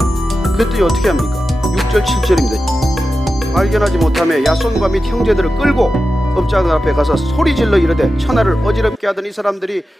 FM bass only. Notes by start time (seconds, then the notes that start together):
0.00 E1
0.45 E1
0.90 F#1
1.19 B1
1.64 A1
2.08 B1
2.38 C2
2.83 C2
3.27 B1
3.57 A1
4.46 A1
4.75 E1
5.20 E1
5.65 F#1
5.94 B1
6.39 A1
6.83 B1
7.13 C2
7.58 C2
8.02 B1
8.32 A1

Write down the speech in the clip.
그랬더니 어떻게 합니까? 6절, 7절입니다. 발견하지 못함에 야손과 및 형제들을 끌고 업자들 앞에 가서 소리 질러 이르되 천하를 어지럽게 하던 이 사람들이